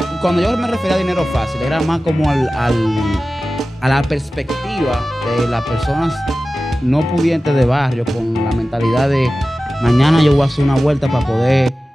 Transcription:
0.00 D2 E5, muted clean electric guitar stroke, snare
0.27 F#2 A2 G3 C#4 E4, ride
0.44 G2, muted clean electric guitar stroke, kick, ride
0.73 F#2 C#5, muted clean electric guitar stroke, ride
0.89 E2, muted clean electric guitar stroke, snare, ride
1.17 C#2 A2 G3 C#4 E4, ride
1.34 C#2, muted clean electric guitar stroke, kick, ride
1.62 A2 G3 C#4 E4, ride
1.78 E2, muted clean electric guitar stroke, snare, ride
2.06 F#2 A2 G3 C#4 E4, ride
2.23 E2 A5, muted clean electric guitar stroke, kick, ride
2.42 G5
2.51 C#2, muted clean electric guitar stroke, ride
2.58 E5
2.69 G1 C5, muted clean electric guitar stroke, kick, snare, ride
2.87 A4
2.97 D2 A2 G3 C#4 E4, snare, ride
3.03 E4
3.13 E1, muted clean electric guitar stroke, kick, ride
3.18 D4
3.42 G#1 E3 B3 D4 G#4, ride
3.58 muted clean electric guitar stroke, snare, ride
3.87 C#2 E3 B3 D4 G#4, ride
4.03 D2, muted clean electric guitar stroke, kick, ride
4.32 C#2, muted clean electric guitar stroke, ride
4.49 B1 C5, muted clean electric guitar stroke, snare, ride
4.66 G4
4.77 G#1 E3 B3 D4 G#4 C5, ride
4.93 G#1 D5, muted clean electric guitar stroke, kick, ride
5.12 C5
5.21 E3 B3 D4 G#4, ride
5.27 D5
5.37 B1, muted clean electric guitar stroke, snare, ride
5.41 E5
5.56 D5
5.66 C#2 E3 B3 D4 G#4, ride
5.71 E5
5.82 B1 G5, muted clean electric guitar stroke, kick, ride
6.01 E5
6.10 G#1, muted clean electric guitar stroke, ride
6.15 G5
6.26 D2, muted clean electric guitar stroke, kick, snare, ride
6.31 C6
6.45 G#5
6.54 G#1 E3 B3 D4 G#4, ride
6.72 D2, muted clean electric guitar stroke, kick, ride
6.99 F#2 D3 C4 F#4 A4, ride
7.16 G2, muted clean electric guitar stroke, snare, ride
7.45 B2 D3 C4 F#4 A4, ride
7.62 C3, muted clean electric guitar stroke, kick, ride
7.90 B2, muted clean electric guitar stroke, ride
8.06 A2, muted clean electric guitar stroke, snare, ride
8.35 F#2 D3 C4 F#4 A4, ride
8.51 A1, muted clean electric guitar stroke, kick, ride
8.80 A2 G3 C#4 E4 C6, ride
8.96 E2, muted clean electric guitar stroke, snare, ride
9.14 C6
9.24 F#2 A2 G3 C#4 E4, ride
9.29 A5
9.41 E1 E5, muted clean electric guitar stroke, kick, ride
9.59 G5
9.69 G#1, muted clean electric guitar stroke, ride
9.74 E5
9.85 D2 D5, muted clean electric guitar stroke, kick, snare
10.02 D5, snare
10.14 G#1 E3 B3 D4 G#4, snare
10.30 A1, muted clean electric guitar stroke, kick, crash
10.59 C#2 A2 G3 C#4 E4, ride
10.75 D2, muted clean electric guitar stroke, snare, ride
11.04 F#2 A2 G3 C#4 E4, ride
11.09 A4
11.21 G2, muted clean electric guitar stroke, kick, ride
11.25 G4
11.49 F#2, muted clean electric guitar stroke, ride
11.65 muted clean electric guitar stroke

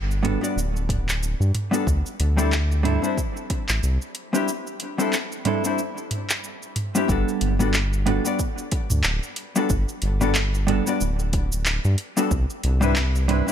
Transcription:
Already playing: G1
0.11 cabasa
0.23 G3 B3 D4 F#4 A4, closed hi-hat, mid tom
0.41 G3 B3 D4 F#4 D5, cabasa
0.56 D1, cabasa
0.77 cabasa
0.89 kick, closed hi-hat, mid tom
1.09 clap, cabasa
1.23 cabasa
1.40 G2, cabasa
1.55 closed hi-hat, mid tom
1.71 G3 B3 D4 F#4 A4, cabasa
1.87 D2, kick, cabasa
2.06 cabasa
2.20 D2, closed hi-hat
2.37 G3 C4 D4 E4 A4, cabasa
2.52 clap, cabasa
2.72 cabasa
2.83 G3 C4 D4 E4 A4, closed hi-hat, mid tom
3.02 G3 C4 D4 E4 C5, cabasa
3.17 kick, cabasa
3.37 cabasa
3.50 kick, closed hi-hat
3.69 A1, clap, cabasa
3.83 C2, cabasa
4.02 cabasa
4.15 closed hi-hat
4.33 G3 C4 D4 E4 G4, cabasa
4.48 cabasa
4.67 cabasa
4.80 closed hi-hat
4.98 G3 C4 D4 E4 A4, cabasa
5.13 clap, cabasa
5.32 cabasa
5.45 G3 C4 D4 E4 A4, closed hi-hat, mid tom
5.64 G3 C4 D4 E4 C5, cabasa
5.78 cabasa
5.98 cabasa
6.11 closed hi-hat, mid tom
6.30 clap, cabasa
6.44 cabasa
6.63 cabasa
6.76 closed hi-hat, mid tom
6.95 G3 C4 D4 E4 G4, cabasa
7.08 G1 G3 B3 D4 F#4 A4, kick, cabasa
7.29 cabasa
7.41 G1, closed hi-hat
7.59 G3 B3 D4 F#4 A4, mid tom, cabasa
7.74 clap, cabasa
7.93 cabasa
8.06 G3 B3 D4 F#4 A4, closed hi-hat, mid tom
8.24 G3 B3 D4 F#4 D5, cabasa
8.39 kick, cabasa
8.58 cabasa
8.72 kick, closed hi-hat
8.90 D2, mid tom, cabasa
9.04 D1, clap, cabasa
9.23 cabasa
9.36 closed hi-hat
9.56 G3 B3 D4 F#4 A4, cabasa
9.70 G1, kick, cabasa
9.89 cabasa
10.02 G1, closed hi-hat
10.21 G3 B3 D4 F#4 A4, mid tom, cabasa
10.35 clap, cabasa
10.54 cabasa
10.67 G3 B3 D4 F#4 A4, closed hi-hat, mid tom
10.86 G3 B3 D4 F#4 D5, cabasa
11.01 D1, cabasa
11.19 cabasa
11.33 kick, closed hi-hat
11.52 cabasa
11.66 clap, cabasa
11.85 G2, cabasa
11.98 closed hi-hat
12.17 G3 B3 D4 F#4 A4, cabasa
12.31 C2, kick, cabasa
12.50 cabasa
12.63 C2, closed hi-hat
12.81 G3 C4 D4 E4 B4, mid tom, cabasa
12.96 clap, cabasa
13.16 cabasa
13.28 G3 C4 D4 E4 B4, closed hi-hat, mid tom
13.47 G3 C4 D4 E4, cabasa

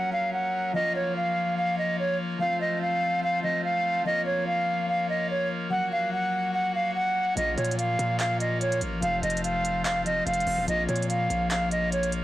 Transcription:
Already playing: F#3 A#3 C#4 F#4 A#4 C#5 F#5
0.13 F5
0.33 F#5
0.73 F3 A#3 C#4 F4 C#5 D#5 F5
0.77 F4
0.96 C#5
1.16 F5
1.57 F5
1.78 D#5
1.99 C#5
2.38 F3 A3 C4 C5 F5
2.42 F4
2.61 D#5
2.81 F5
3.23 F5
3.43 F3 A3 C4 F4 D#5
3.64 F5
4.04 F3 A#3 C#4 C#5 D#5 F5
4.08 F4
4.26 C#5
4.47 F5
4.89 F5
5.09 D#5
5.30 C#5
5.69 F#3 A#3 C#4 F#4 F#5
5.74 F#4
5.92 F5
6.13 F#5
6.54 F#5
6.75 F5
6.95 F#5
7.35 A#1 F3 A#3 C#4 F4 D#5 F5, closed hi-hat
7.39 F4
7.58 A#2 C#5, closed hi-hat
7.65 closed hi-hat
7.71 closed hi-hat
7.78 F5, closed hi-hat
7.99 A#2, closed hi-hat
8.19 F5, clap, closed hi-hat
8.40 D#5, closed hi-hat
8.61 C#5, closed hi-hat
8.72 closed hi-hat
8.81 A1, closed hi-hat
9.00 F1 F3 A3 C4 C5 F5, closed hi-hat
9.04 F4
9.23 F1 D#5, closed hi-hat
9.30 closed hi-hat
9.37 closed hi-hat
9.44 F5, closed hi-hat
9.65 closed hi-hat
9.85 F5, clap, closed hi-hat
10.05 F3 A3 C4 F4 D#5, closed hi-hat
10.27 F1 F5, closed hi-hat
10.34 closed hi-hat
10.40 closed hi-hat
10.47 F1, open hi-hat
10.58 D#1
10.66 A#1 F3 A#3 C#4 C#5 D#5 F5, closed hi-hat
10.71 F4
10.88 A#2 C#5, closed hi-hat
10.96 closed hi-hat
11.02 closed hi-hat
11.09 F5, closed hi-hat
11.30 A#1, closed hi-hat
11.51 F5, clap, closed hi-hat
11.71 D#5, closed hi-hat
11.92 C#5, closed hi-hat
12.03 closed hi-hat
12.12 closed hi-hat

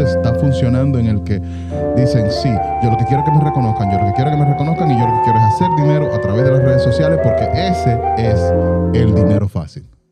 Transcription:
Already playing: F2 C4 F4 A4 C5
1.71 D2 D5
2.01 A#4
2.29 F4
2.36 F5
2.56 A#4 G5
2.84 F4
3.10 A#4
3.17 A5
3.38 F4 G5
3.65 A#4
3.79 F5
3.94 F4
4.14 G5
4.21 D#2 F#5
4.48 C5
4.75 F#4
4.82 G5
4.99 C5 A5
5.26 F#4
5.52 C5
5.60 A#5
5.79 F#4 D5
6.05 C5
6.31 F#4
6.39 C5
6.57 E2 C#5
6.85 A#4
7.11 G4
7.18 E5
7.38 A#4 F5
7.67 G4
7.97 A#4
8.03 G5
8.24 F2 C5
8.53 D#4
8.84 F4 A4
9.12 A#1 D5

